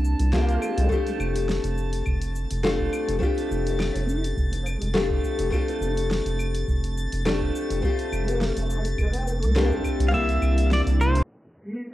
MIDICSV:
0, 0, Header, 1, 7, 480
1, 0, Start_track
1, 0, Key_signature, -1, "major"
1, 0, Tempo, 576923
1, 759, Time_signature, 4, 2, 24, 8
1, 9343, End_track
2, 0, Start_track
2, 0, Title_t, "Synth texture"
2, 0, Program_c, 0, 99
2, 0, Note_on_c, 0, 81, 89
2, 750, Note_on_c, 0, 93, 94
2, 767, Note_off_c, 0, 81, 0
2, 9343, Note_off_c, 0, 93, 0
2, 9343, End_track
3, 0, Start_track
3, 0, Title_t, "Pedal steel guitar"
3, 0, Program_c, 1, 26
3, 8390, Note_on_c, 1, 77, 60
3, 8433, Note_off_c, 1, 77, 0
3, 8436, Note_on_c, 1, 76, 94
3, 8926, Note_off_c, 1, 76, 0
3, 8929, Note_on_c, 1, 74, 82
3, 8993, Note_off_c, 1, 74, 0
3, 9160, Note_on_c, 1, 72, 95
3, 9343, Note_off_c, 1, 72, 0
3, 9343, End_track
4, 0, Start_track
4, 0, Title_t, "Nylon-string guitar"
4, 0, Program_c, 2, 24
4, 0, Note_on_c, 2, 58, 79
4, 0, Note_on_c, 2, 60, 69
4, 0, Note_on_c, 2, 62, 70
4, 0, Note_on_c, 2, 65, 68
4, 0, Note_on_c, 2, 67, 79
4, 244, Note_off_c, 2, 58, 0
4, 249, Note_off_c, 2, 60, 0
4, 255, Note_off_c, 2, 62, 0
4, 257, Note_off_c, 2, 65, 0
4, 261, Note_off_c, 2, 67, 0
4, 270, Note_on_c, 2, 58, 91
4, 278, Note_on_c, 2, 60, 87
4, 283, Note_on_c, 2, 65, 80
4, 285, Note_on_c, 2, 62, 82
4, 288, Note_on_c, 2, 67, 101
4, 728, Note_off_c, 2, 58, 0
4, 732, Note_off_c, 2, 60, 0
4, 734, Note_off_c, 2, 62, 0
4, 735, Note_off_c, 2, 65, 0
4, 737, Note_off_c, 2, 67, 0
4, 740, Note_on_c, 2, 57, 73
4, 748, Note_on_c, 2, 60, 68
4, 757, Note_on_c, 2, 62, 65
4, 764, Note_on_c, 2, 65, 70
4, 771, Note_on_c, 2, 67, 83
4, 2163, Note_off_c, 2, 57, 0
4, 2167, Note_off_c, 2, 60, 0
4, 2171, Note_off_c, 2, 62, 0
4, 2175, Note_off_c, 2, 65, 0
4, 2178, Note_off_c, 2, 67, 0
4, 2190, Note_on_c, 2, 57, 96
4, 2193, Note_on_c, 2, 60, 91
4, 2198, Note_on_c, 2, 62, 79
4, 2201, Note_on_c, 2, 65, 88
4, 2205, Note_on_c, 2, 67, 102
4, 2642, Note_off_c, 2, 57, 0
4, 2650, Note_off_c, 2, 60, 0
4, 2650, Note_off_c, 2, 62, 0
4, 2652, Note_on_c, 2, 57, 78
4, 2653, Note_off_c, 2, 65, 0
4, 2655, Note_off_c, 2, 67, 0
4, 2661, Note_on_c, 2, 60, 73
4, 2669, Note_on_c, 2, 62, 70
4, 2674, Note_on_c, 2, 65, 73
4, 2685, Note_on_c, 2, 67, 86
4, 4079, Note_off_c, 2, 57, 0
4, 4083, Note_off_c, 2, 60, 0
4, 4087, Note_off_c, 2, 62, 0
4, 4090, Note_off_c, 2, 65, 0
4, 4095, Note_off_c, 2, 67, 0
4, 4107, Note_on_c, 2, 57, 94
4, 4110, Note_on_c, 2, 60, 89
4, 4115, Note_on_c, 2, 62, 89
4, 4118, Note_on_c, 2, 65, 83
4, 4123, Note_on_c, 2, 67, 106
4, 4566, Note_off_c, 2, 57, 0
4, 4568, Note_off_c, 2, 60, 0
4, 4570, Note_off_c, 2, 62, 0
4, 4572, Note_off_c, 2, 65, 0
4, 4574, Note_off_c, 2, 67, 0
4, 4580, Note_on_c, 2, 57, 80
4, 4589, Note_on_c, 2, 60, 76
4, 4595, Note_on_c, 2, 62, 72
4, 4603, Note_on_c, 2, 65, 69
4, 4609, Note_on_c, 2, 67, 85
4, 6003, Note_off_c, 2, 57, 0
4, 6007, Note_off_c, 2, 60, 0
4, 6010, Note_off_c, 2, 62, 0
4, 6014, Note_off_c, 2, 65, 0
4, 6017, Note_off_c, 2, 67, 0
4, 6033, Note_on_c, 2, 57, 100
4, 6037, Note_on_c, 2, 60, 85
4, 6038, Note_on_c, 2, 62, 85
4, 6043, Note_on_c, 2, 65, 80
4, 6047, Note_on_c, 2, 67, 105
4, 6490, Note_off_c, 2, 57, 0
4, 6491, Note_off_c, 2, 60, 0
4, 6492, Note_off_c, 2, 62, 0
4, 6494, Note_off_c, 2, 65, 0
4, 6496, Note_off_c, 2, 67, 0
4, 6504, Note_on_c, 2, 57, 76
4, 6511, Note_on_c, 2, 60, 72
4, 6518, Note_on_c, 2, 62, 71
4, 6524, Note_on_c, 2, 65, 70
4, 6530, Note_on_c, 2, 67, 86
4, 7925, Note_off_c, 2, 57, 0
4, 7928, Note_off_c, 2, 60, 0
4, 7932, Note_off_c, 2, 62, 0
4, 7935, Note_off_c, 2, 65, 0
4, 7938, Note_off_c, 2, 67, 0
4, 7948, Note_on_c, 2, 57, 93
4, 7951, Note_on_c, 2, 60, 83
4, 7957, Note_on_c, 2, 62, 87
4, 7959, Note_on_c, 2, 65, 85
4, 7964, Note_on_c, 2, 67, 109
4, 8407, Note_off_c, 2, 57, 0
4, 8409, Note_off_c, 2, 60, 0
4, 8410, Note_off_c, 2, 62, 0
4, 8411, Note_on_c, 2, 58, 84
4, 8412, Note_off_c, 2, 65, 0
4, 8415, Note_off_c, 2, 67, 0
4, 8420, Note_on_c, 2, 60, 73
4, 8429, Note_on_c, 2, 62, 69
4, 8435, Note_on_c, 2, 64, 73
4, 8440, Note_on_c, 2, 67, 89
4, 9343, Note_off_c, 2, 58, 0
4, 9343, Note_off_c, 2, 60, 0
4, 9343, Note_off_c, 2, 62, 0
4, 9343, Note_off_c, 2, 64, 0
4, 9343, Note_off_c, 2, 67, 0
4, 9343, End_track
5, 0, Start_track
5, 0, Title_t, "Ambient pad"
5, 0, Program_c, 3, 92
5, 8438, Note_on_c, 3, 58, 79
5, 8440, Note_on_c, 3, 62, 84
5, 8441, Note_on_c, 3, 48, 86
5, 8441, Note_on_c, 3, 64, 101
5, 9343, Note_off_c, 3, 48, 0
5, 9343, Note_off_c, 3, 58, 0
5, 9343, Note_off_c, 3, 62, 0
5, 9343, Note_off_c, 3, 64, 0
5, 9343, End_track
6, 0, Start_track
6, 0, Title_t, "Analog synth bass"
6, 0, Program_c, 4, 38
6, 0, Note_on_c, 4, 36, 94
6, 123, Note_off_c, 4, 36, 0
6, 162, Note_on_c, 4, 36, 92
6, 479, Note_off_c, 4, 36, 0
6, 646, Note_on_c, 4, 36, 83
6, 735, Note_off_c, 4, 36, 0
6, 994, Note_on_c, 4, 29, 104
6, 1323, Note_off_c, 4, 29, 0
6, 1362, Note_on_c, 4, 29, 83
6, 1679, Note_off_c, 4, 29, 0
6, 1716, Note_on_c, 4, 29, 77
6, 2044, Note_off_c, 4, 29, 0
6, 2090, Note_on_c, 4, 29, 77
6, 2403, Note_off_c, 4, 29, 0
6, 2565, Note_on_c, 4, 29, 89
6, 2655, Note_off_c, 4, 29, 0
6, 2922, Note_on_c, 4, 29, 104
6, 3247, Note_off_c, 4, 29, 0
6, 3288, Note_on_c, 4, 29, 83
6, 3602, Note_off_c, 4, 29, 0
6, 3635, Note_on_c, 4, 29, 77
6, 3963, Note_off_c, 4, 29, 0
6, 4008, Note_on_c, 4, 29, 79
6, 4322, Note_off_c, 4, 29, 0
6, 4485, Note_on_c, 4, 29, 94
6, 4574, Note_off_c, 4, 29, 0
6, 4832, Note_on_c, 4, 29, 97
6, 5162, Note_off_c, 4, 29, 0
6, 5205, Note_on_c, 4, 29, 80
6, 5521, Note_off_c, 4, 29, 0
6, 5556, Note_on_c, 4, 29, 79
6, 5884, Note_off_c, 4, 29, 0
6, 5930, Note_on_c, 4, 29, 85
6, 6243, Note_off_c, 4, 29, 0
6, 6410, Note_on_c, 4, 29, 96
6, 6497, Note_off_c, 4, 29, 0
6, 6760, Note_on_c, 4, 29, 100
6, 7086, Note_off_c, 4, 29, 0
6, 7129, Note_on_c, 4, 29, 80
6, 7443, Note_off_c, 4, 29, 0
6, 7472, Note_on_c, 4, 29, 93
6, 7842, Note_on_c, 4, 36, 87
6, 7854, Note_off_c, 4, 29, 0
6, 8159, Note_off_c, 4, 36, 0
6, 8319, Note_on_c, 4, 36, 93
6, 8637, Note_off_c, 4, 36, 0
6, 8670, Note_on_c, 4, 36, 95
6, 9001, Note_off_c, 4, 36, 0
6, 9043, Note_on_c, 4, 36, 91
6, 9343, Note_off_c, 4, 36, 0
6, 9343, End_track
7, 0, Start_track
7, 0, Title_t, "Drums"
7, 38, Note_on_c, 9, 69, 74
7, 121, Note_off_c, 9, 69, 0
7, 162, Note_on_c, 9, 46, 52
7, 165, Note_on_c, 9, 69, 32
7, 245, Note_off_c, 9, 46, 0
7, 248, Note_off_c, 9, 69, 0
7, 273, Note_on_c, 9, 38, 88
7, 275, Note_on_c, 9, 36, 101
7, 277, Note_on_c, 9, 69, 42
7, 356, Note_off_c, 9, 38, 0
7, 358, Note_off_c, 9, 36, 0
7, 360, Note_off_c, 9, 69, 0
7, 404, Note_on_c, 9, 46, 30
7, 408, Note_on_c, 9, 69, 30
7, 487, Note_off_c, 9, 46, 0
7, 491, Note_off_c, 9, 69, 0
7, 515, Note_on_c, 9, 75, 74
7, 519, Note_on_c, 9, 69, 72
7, 599, Note_off_c, 9, 75, 0
7, 602, Note_off_c, 9, 69, 0
7, 646, Note_on_c, 9, 46, 61
7, 650, Note_on_c, 9, 69, 33
7, 729, Note_off_c, 9, 46, 0
7, 733, Note_off_c, 9, 69, 0
7, 754, Note_on_c, 9, 36, 109
7, 764, Note_on_c, 9, 69, 41
7, 837, Note_off_c, 9, 36, 0
7, 847, Note_off_c, 9, 69, 0
7, 887, Note_on_c, 9, 46, 33
7, 891, Note_on_c, 9, 69, 31
7, 970, Note_off_c, 9, 46, 0
7, 974, Note_off_c, 9, 69, 0
7, 998, Note_on_c, 9, 75, 79
7, 1001, Note_on_c, 9, 69, 73
7, 1081, Note_off_c, 9, 75, 0
7, 1085, Note_off_c, 9, 69, 0
7, 1128, Note_on_c, 9, 46, 58
7, 1132, Note_on_c, 9, 69, 32
7, 1211, Note_off_c, 9, 46, 0
7, 1215, Note_off_c, 9, 69, 0
7, 1239, Note_on_c, 9, 38, 90
7, 1243, Note_on_c, 9, 69, 43
7, 1322, Note_off_c, 9, 38, 0
7, 1326, Note_off_c, 9, 69, 0
7, 1364, Note_on_c, 9, 46, 50
7, 1367, Note_on_c, 9, 69, 32
7, 1447, Note_off_c, 9, 46, 0
7, 1451, Note_off_c, 9, 69, 0
7, 1477, Note_on_c, 9, 69, 71
7, 1561, Note_off_c, 9, 69, 0
7, 1604, Note_on_c, 9, 46, 55
7, 1608, Note_on_c, 9, 69, 33
7, 1687, Note_off_c, 9, 46, 0
7, 1691, Note_off_c, 9, 69, 0
7, 1712, Note_on_c, 9, 75, 75
7, 1715, Note_on_c, 9, 36, 107
7, 1716, Note_on_c, 9, 69, 44
7, 1795, Note_off_c, 9, 75, 0
7, 1798, Note_off_c, 9, 36, 0
7, 1799, Note_off_c, 9, 69, 0
7, 1843, Note_on_c, 9, 46, 51
7, 1847, Note_on_c, 9, 69, 32
7, 1926, Note_off_c, 9, 46, 0
7, 1930, Note_off_c, 9, 69, 0
7, 1960, Note_on_c, 9, 69, 73
7, 2043, Note_off_c, 9, 69, 0
7, 2085, Note_on_c, 9, 46, 57
7, 2088, Note_on_c, 9, 69, 34
7, 2168, Note_off_c, 9, 46, 0
7, 2172, Note_off_c, 9, 69, 0
7, 2198, Note_on_c, 9, 38, 100
7, 2202, Note_on_c, 9, 69, 44
7, 2282, Note_off_c, 9, 38, 0
7, 2285, Note_off_c, 9, 69, 0
7, 2324, Note_on_c, 9, 36, 62
7, 2407, Note_off_c, 9, 36, 0
7, 2436, Note_on_c, 9, 75, 80
7, 2440, Note_on_c, 9, 69, 73
7, 2520, Note_off_c, 9, 75, 0
7, 2523, Note_off_c, 9, 69, 0
7, 2568, Note_on_c, 9, 46, 58
7, 2571, Note_on_c, 9, 69, 35
7, 2651, Note_off_c, 9, 46, 0
7, 2654, Note_off_c, 9, 69, 0
7, 2675, Note_on_c, 9, 36, 122
7, 2682, Note_on_c, 9, 69, 43
7, 2758, Note_off_c, 9, 36, 0
7, 2765, Note_off_c, 9, 69, 0
7, 2811, Note_on_c, 9, 46, 32
7, 2815, Note_on_c, 9, 69, 35
7, 2894, Note_off_c, 9, 46, 0
7, 2898, Note_off_c, 9, 69, 0
7, 2925, Note_on_c, 9, 69, 80
7, 3009, Note_off_c, 9, 69, 0
7, 3052, Note_on_c, 9, 46, 52
7, 3055, Note_on_c, 9, 69, 36
7, 3135, Note_off_c, 9, 46, 0
7, 3138, Note_off_c, 9, 69, 0
7, 3161, Note_on_c, 9, 38, 94
7, 3161, Note_on_c, 9, 75, 69
7, 3165, Note_on_c, 9, 69, 41
7, 3244, Note_off_c, 9, 38, 0
7, 3244, Note_off_c, 9, 75, 0
7, 3248, Note_off_c, 9, 69, 0
7, 3291, Note_on_c, 9, 46, 43
7, 3295, Note_on_c, 9, 69, 33
7, 3374, Note_off_c, 9, 46, 0
7, 3378, Note_off_c, 9, 69, 0
7, 3401, Note_on_c, 9, 69, 67
7, 3484, Note_off_c, 9, 69, 0
7, 3530, Note_on_c, 9, 46, 57
7, 3534, Note_on_c, 9, 69, 37
7, 3613, Note_off_c, 9, 46, 0
7, 3617, Note_off_c, 9, 69, 0
7, 3635, Note_on_c, 9, 36, 114
7, 3641, Note_on_c, 9, 69, 42
7, 3718, Note_off_c, 9, 36, 0
7, 3725, Note_off_c, 9, 69, 0
7, 3767, Note_on_c, 9, 46, 51
7, 3770, Note_on_c, 9, 69, 37
7, 3850, Note_off_c, 9, 46, 0
7, 3853, Note_off_c, 9, 69, 0
7, 3877, Note_on_c, 9, 75, 75
7, 3881, Note_on_c, 9, 69, 83
7, 3960, Note_off_c, 9, 75, 0
7, 3964, Note_off_c, 9, 69, 0
7, 4007, Note_on_c, 9, 46, 55
7, 4011, Note_on_c, 9, 69, 35
7, 4090, Note_off_c, 9, 46, 0
7, 4094, Note_off_c, 9, 69, 0
7, 4116, Note_on_c, 9, 38, 98
7, 4119, Note_on_c, 9, 69, 43
7, 4199, Note_off_c, 9, 38, 0
7, 4203, Note_off_c, 9, 69, 0
7, 4244, Note_on_c, 9, 36, 109
7, 4327, Note_off_c, 9, 36, 0
7, 4354, Note_on_c, 9, 36, 57
7, 4361, Note_on_c, 9, 69, 82
7, 4437, Note_off_c, 9, 36, 0
7, 4444, Note_off_c, 9, 69, 0
7, 4483, Note_on_c, 9, 46, 59
7, 4486, Note_on_c, 9, 69, 38
7, 4566, Note_off_c, 9, 46, 0
7, 4570, Note_off_c, 9, 69, 0
7, 4594, Note_on_c, 9, 36, 120
7, 4596, Note_on_c, 9, 75, 73
7, 4599, Note_on_c, 9, 69, 46
7, 4677, Note_off_c, 9, 36, 0
7, 4679, Note_off_c, 9, 75, 0
7, 4683, Note_off_c, 9, 69, 0
7, 4728, Note_on_c, 9, 46, 30
7, 4732, Note_on_c, 9, 69, 33
7, 4811, Note_off_c, 9, 46, 0
7, 4815, Note_off_c, 9, 69, 0
7, 4843, Note_on_c, 9, 69, 74
7, 4926, Note_off_c, 9, 69, 0
7, 4970, Note_on_c, 9, 46, 53
7, 4973, Note_on_c, 9, 69, 34
7, 5053, Note_off_c, 9, 46, 0
7, 5057, Note_off_c, 9, 69, 0
7, 5081, Note_on_c, 9, 38, 93
7, 5085, Note_on_c, 9, 69, 42
7, 5165, Note_off_c, 9, 38, 0
7, 5168, Note_off_c, 9, 69, 0
7, 5209, Note_on_c, 9, 46, 45
7, 5213, Note_on_c, 9, 69, 33
7, 5292, Note_off_c, 9, 46, 0
7, 5296, Note_off_c, 9, 69, 0
7, 5317, Note_on_c, 9, 75, 61
7, 5321, Note_on_c, 9, 69, 76
7, 5400, Note_off_c, 9, 75, 0
7, 5404, Note_off_c, 9, 69, 0
7, 5446, Note_on_c, 9, 46, 51
7, 5450, Note_on_c, 9, 69, 35
7, 5529, Note_off_c, 9, 46, 0
7, 5533, Note_off_c, 9, 69, 0
7, 5556, Note_on_c, 9, 36, 118
7, 5562, Note_on_c, 9, 69, 45
7, 5639, Note_off_c, 9, 36, 0
7, 5645, Note_off_c, 9, 69, 0
7, 5690, Note_on_c, 9, 46, 46
7, 5694, Note_on_c, 9, 69, 35
7, 5773, Note_off_c, 9, 46, 0
7, 5777, Note_off_c, 9, 69, 0
7, 5803, Note_on_c, 9, 69, 82
7, 5886, Note_off_c, 9, 69, 0
7, 5927, Note_on_c, 9, 46, 54
7, 5931, Note_on_c, 9, 69, 33
7, 6010, Note_off_c, 9, 46, 0
7, 6014, Note_off_c, 9, 69, 0
7, 6043, Note_on_c, 9, 38, 102
7, 6043, Note_on_c, 9, 75, 75
7, 6046, Note_on_c, 9, 69, 42
7, 6126, Note_off_c, 9, 38, 0
7, 6126, Note_off_c, 9, 75, 0
7, 6130, Note_off_c, 9, 69, 0
7, 6166, Note_on_c, 9, 36, 67
7, 6249, Note_off_c, 9, 36, 0
7, 6285, Note_on_c, 9, 69, 79
7, 6368, Note_off_c, 9, 69, 0
7, 6410, Note_on_c, 9, 46, 58
7, 6414, Note_on_c, 9, 69, 38
7, 6493, Note_off_c, 9, 46, 0
7, 6497, Note_off_c, 9, 69, 0
7, 6516, Note_on_c, 9, 36, 126
7, 6523, Note_on_c, 9, 69, 43
7, 6600, Note_off_c, 9, 36, 0
7, 6607, Note_off_c, 9, 69, 0
7, 6646, Note_on_c, 9, 46, 33
7, 6650, Note_on_c, 9, 69, 33
7, 6730, Note_off_c, 9, 46, 0
7, 6733, Note_off_c, 9, 69, 0
7, 6760, Note_on_c, 9, 75, 74
7, 6763, Note_on_c, 9, 69, 77
7, 6843, Note_off_c, 9, 75, 0
7, 6846, Note_off_c, 9, 69, 0
7, 6889, Note_on_c, 9, 46, 55
7, 6893, Note_on_c, 9, 69, 35
7, 6973, Note_off_c, 9, 46, 0
7, 6976, Note_off_c, 9, 69, 0
7, 6998, Note_on_c, 9, 38, 89
7, 7001, Note_on_c, 9, 69, 44
7, 7081, Note_off_c, 9, 38, 0
7, 7085, Note_off_c, 9, 69, 0
7, 7127, Note_on_c, 9, 46, 43
7, 7131, Note_on_c, 9, 69, 34
7, 7211, Note_off_c, 9, 46, 0
7, 7214, Note_off_c, 9, 69, 0
7, 7239, Note_on_c, 9, 69, 76
7, 7322, Note_off_c, 9, 69, 0
7, 7362, Note_on_c, 9, 46, 53
7, 7366, Note_on_c, 9, 69, 34
7, 7445, Note_off_c, 9, 46, 0
7, 7449, Note_off_c, 9, 69, 0
7, 7474, Note_on_c, 9, 75, 80
7, 7476, Note_on_c, 9, 36, 114
7, 7477, Note_on_c, 9, 69, 45
7, 7557, Note_off_c, 9, 75, 0
7, 7559, Note_off_c, 9, 36, 0
7, 7560, Note_off_c, 9, 69, 0
7, 7600, Note_on_c, 9, 46, 48
7, 7603, Note_on_c, 9, 69, 36
7, 7683, Note_off_c, 9, 46, 0
7, 7687, Note_off_c, 9, 69, 0
7, 7716, Note_on_c, 9, 69, 81
7, 7799, Note_off_c, 9, 69, 0
7, 7842, Note_on_c, 9, 46, 55
7, 7846, Note_on_c, 9, 69, 34
7, 7925, Note_off_c, 9, 46, 0
7, 7929, Note_off_c, 9, 69, 0
7, 7952, Note_on_c, 9, 38, 95
7, 7955, Note_on_c, 9, 69, 42
7, 8035, Note_off_c, 9, 38, 0
7, 8039, Note_off_c, 9, 69, 0
7, 8085, Note_on_c, 9, 36, 108
7, 8088, Note_on_c, 9, 69, 33
7, 8168, Note_off_c, 9, 36, 0
7, 8171, Note_off_c, 9, 69, 0
7, 8191, Note_on_c, 9, 75, 76
7, 8194, Note_on_c, 9, 69, 86
7, 8195, Note_on_c, 9, 36, 64
7, 8274, Note_off_c, 9, 75, 0
7, 8278, Note_off_c, 9, 36, 0
7, 8278, Note_off_c, 9, 69, 0
7, 8323, Note_on_c, 9, 46, 56
7, 8326, Note_on_c, 9, 69, 36
7, 8406, Note_off_c, 9, 46, 0
7, 8410, Note_off_c, 9, 69, 0
7, 8434, Note_on_c, 9, 69, 42
7, 8435, Note_on_c, 9, 36, 116
7, 8517, Note_off_c, 9, 69, 0
7, 8518, Note_off_c, 9, 36, 0
7, 8560, Note_on_c, 9, 46, 31
7, 8564, Note_on_c, 9, 69, 33
7, 8643, Note_off_c, 9, 46, 0
7, 8647, Note_off_c, 9, 69, 0
7, 8669, Note_on_c, 9, 75, 76
7, 8673, Note_on_c, 9, 69, 74
7, 8752, Note_off_c, 9, 75, 0
7, 8756, Note_off_c, 9, 69, 0
7, 8801, Note_on_c, 9, 46, 54
7, 8805, Note_on_c, 9, 69, 34
7, 8884, Note_off_c, 9, 46, 0
7, 8888, Note_off_c, 9, 69, 0
7, 8911, Note_on_c, 9, 38, 93
7, 8915, Note_on_c, 9, 69, 41
7, 8995, Note_off_c, 9, 38, 0
7, 8998, Note_off_c, 9, 69, 0
7, 9043, Note_on_c, 9, 46, 44
7, 9047, Note_on_c, 9, 69, 33
7, 9126, Note_off_c, 9, 46, 0
7, 9130, Note_off_c, 9, 69, 0
7, 9159, Note_on_c, 9, 69, 64
7, 9243, Note_off_c, 9, 69, 0
7, 9281, Note_on_c, 9, 46, 55
7, 9285, Note_on_c, 9, 69, 33
7, 9343, Note_off_c, 9, 46, 0
7, 9343, Note_off_c, 9, 69, 0
7, 9343, End_track
0, 0, End_of_file